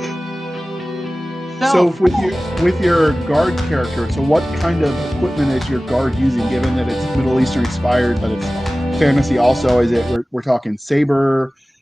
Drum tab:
CC |----------------|x---------------|----------------|----------------|
HH |----------------|xxoxxxooxxoxxxox|xxoxxxooxooxxxox|xxoxxxooxxoxxxox|
TB |----------------|x-xxx-xxx-xxx-xx|x-xxx-xxx-xx--xx|x-xxx-xxx-xxx-xx|
CP |----------------|----x-------x---|----x-------x---|----x-------x---|
T1 |----------------|-------o--o-----|--o----o--------|-------o--o-----|
BD |----------------|o---o---o---o---|o---o---o---o---|o---o---o---o---|

CC |----------------|
HH |xxoxxxoo-ooxxxox|
TB |x-xxx-xxx-xxx-xx|
CP |--x-x-------x---|
T1 |--o----o--------|
BD |o---o---o---o---|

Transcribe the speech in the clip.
So, So with your with your guard character, so what kind of equipment is your guard using? Given that it's Middle Eastern expired, but it's fantasy also. Is it we're, we're talking saber